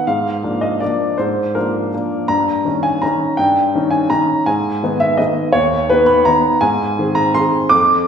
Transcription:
0.07 G#2 F5
0.44 F3 A#3 D4
0.61 D#5
0.80 F3 A#3 D4 D5
1.18 G#2 C5
1.55 F3 A#3 D4 A#4
1.94 F3 A#3 D4
2.28 G2 A#5
2.65 D#3 C#4 D#4
2.83 G#5
3.02 D#3 C#4 D#4 A#5
3.37 G2 G5
3.75 D#3 C#4 D#4
3.91 G#5
4.10 D#3 C#4 D#4 A#5
4.46 G#2 G#5
4.83 D#3 B3 D#4
5.00 E5
5.17 D#3 B3 D#4 D#5
5.52 D#2 C#5
5.90 D#3 B3 D#4 B4
6.06 B5
6.25 D#3 B3 D#4 A#5
6.61 G#2 G#5
6.99 D#3 C4 G#4
7.15 A#5
7.34 D#3 C4 G#4 C6
7.69 F2 D6

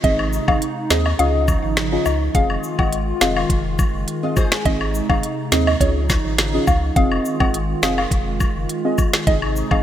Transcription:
0.04 G#1 C3 G#3 C4 D#4 G#4 D#5, kick, closed hi-hat
0.19 high woodblock
0.33 cabasa
0.48 G#1 C4 D#4 G#4 D#5 F5, kick, high woodblock
0.62 closed hi-hat
0.90 D#2 C4 D#4 G#4 D#5, finger snap, snare, cabasa
1.06 D#5, high woodblock
1.19 C#2 C#3 F3 C#4 D#4 F4 G#4 D#5 F5, closed hi-hat
1.48 kick, cabasa, high woodblock
1.64 G#1
1.77 finger snap, snare, closed hi-hat
1.92 C#4 F4 G#4 D#5
2.06 C#2 D#5, cabasa, high woodblock
2.34 F1 D#3 G#3 C4 F4 G#4 D#5 F5, kick, closed hi-hat
2.50 high woodblock
2.64 cabasa
2.79 G#1 C4 F4 G#4 D#5 F#5, kick, high woodblock
2.93 closed hi-hat
3.21 F1 C4 F4 G#4 D#5 F5, finger snap, snare, cabasa
3.36 F5, high woodblock
3.50 F1, kick, closed hi-hat
3.79 kick, cabasa, high woodblock
3.94 F#1
4.08 closed hi-hat
4.23 C4 F4 G#4 D#5
4.37 G#4 C5, kick, cabasa, high woodblock
4.52 F4 G#4, finger snap, snare
4.65 G#1 C3 C4 D#4 G#4 D#5, kick, closed hi-hat
4.81 high woodblock
4.95 cabasa
5.09 G#1 C4 D#4 G#4 D#5 F5, kick, high woodblock
5.23 closed hi-hat
5.52 D#2 C4 D#4 G#4 D#5, finger snap, snare, cabasa
5.67 D#5, high woodblock
5.80 C#2 C#3 F3 C#4 D#4 F4 G#4 C#5 D#5, kick, closed hi-hat
6.10 kick, snare, cabasa, high woodblock
6.25 G#1
6.38 finger snap, snare, closed hi-hat
6.53 C#4 F4 G#4 D#5
6.67 C#2 F5, kick, cabasa, high woodblock
6.96 F1 D#3 G#3 C4 F4 G#4 D#5 F5, kick, closed hi-hat
7.12 high woodblock
7.25 cabasa
7.40 G#1 C4 F4 G#4 D#5 F#5, kick, high woodblock
7.54 closed hi-hat
7.82 F1 C4 F4 G#4 D#5 F5, finger snap, snare, cabasa
7.98 F5, high woodblock
8.11 F1, kick, closed hi-hat
8.40 kick, cabasa, high woodblock
8.56 F#1
8.69 closed hi-hat
8.84 C4 F4 G#4 D#5
8.98 kick, cabasa, high woodblock
9.13 finger snap, snare
9.27 G#1 C3 C4 D#4 G#4 D#5, kick, closed hi-hat
9.42 high woodblock
9.56 cabasa
9.71 G#1 C4 D#4 G#4 D#5 F5, kick, high woodblock

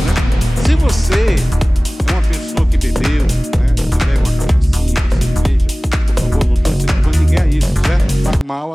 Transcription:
Already playing: A#3 D#4 F#4 D#5, downlifter
0.08 D#1, snare, closed hi-hat, shaker
0.17 D#1, kick, snare, clap, closed hi-hat, shaker
0.32 D#1, snare, closed hi-hat
0.41 closed hi-hat, open hi-hat, shaker
0.56 shaker
0.65 C#2, kick, closed hi-hat, shaker
0.80 closed hi-hat
0.89 D#1, closed hi-hat, open hi-hat, shaker
1.04 closed hi-hat, shaker
1.13 kick, snare, clap, closed hi-hat, shaker
1.28 E1, closed hi-hat
1.37 snare, closed hi-hat, open hi-hat, shaker
1.52 D#1, closed hi-hat, shaker
1.61 kick, closed hi-hat, shaker
1.76 closed hi-hat
1.85 closed hi-hat, open hi-hat, shaker
2.00 kick, closed hi-hat, shaker
2.09 kick, snare, clap, closed hi-hat, shaker
2.24 closed hi-hat
2.33 closed hi-hat, open hi-hat, shaker
2.48 shaker
2.57 D#1, kick, closed hi-hat, shaker
2.72 snare, closed hi-hat
2.81 closed hi-hat, open hi-hat, shaker
2.96 D#1, closed hi-hat, shaker
3.05 kick, snare, clap, closed hi-hat, shaker
3.20 E1, closed hi-hat
3.29 snare, closed hi-hat, open hi-hat, shaker
3.44 closed hi-hat, shaker
3.53 D#1, kick, closed hi-hat, shaker
3.68 closed hi-hat
3.77 closed hi-hat, open hi-hat, shaker
3.92 D#1, snare, closed hi-hat, shaker
4.01 D#1, kick, snare, clap, closed hi-hat, shaker
4.16 D#1, snare, closed hi-hat
4.25 closed hi-hat, open hi-hat, shaker
4.40 shaker
4.49 C#2, kick, closed hi-hat, shaker
4.64 closed hi-hat
4.73 D#1, closed hi-hat, open hi-hat, shaker
4.88 closed hi-hat, shaker
4.97 kick, snare, clap, closed hi-hat, shaker
5.12 E1, closed hi-hat
5.21 snare, closed hi-hat, open hi-hat, shaker
5.36 D#1, closed hi-hat, shaker
5.45 kick, closed hi-hat, shaker
5.60 closed hi-hat
5.69 closed hi-hat, open hi-hat, shaker
5.84 kick, closed hi-hat, shaker
5.93 kick, snare, clap, closed hi-hat, shaker
6.08 closed hi-hat
6.17 D#1, closed hi-hat, open hi-hat, shaker
6.32 D#1, shaker
6.41 kick, closed hi-hat, shaker
6.56 snare, closed hi-hat
6.65 F#1, closed hi-hat, open hi-hat, shaker
6.80 closed hi-hat, shaker
6.89 kick, snare, clap, closed hi-hat, shaker
7.04 E1, closed hi-hat
7.13 D#2, snare, closed hi-hat, open hi-hat, shaker
7.28 closed hi-hat, shaker
7.37 F#1 G#3 C#4 G#4 A#4, kick, closed hi-hat, shaker
7.52 closed hi-hat
7.61 closed hi-hat, open hi-hat, ride, shaker
7.76 F#1, snare, closed hi-hat, shaker
7.85 F#1 F#5, kick, snare, clap, closed hi-hat, shaker
8.00 F#1, snare, closed hi-hat
8.09 closed hi-hat, open hi-hat, ride, shaker
8.24 shaker
8.33 E1, kick, closed hi-hat, shaker

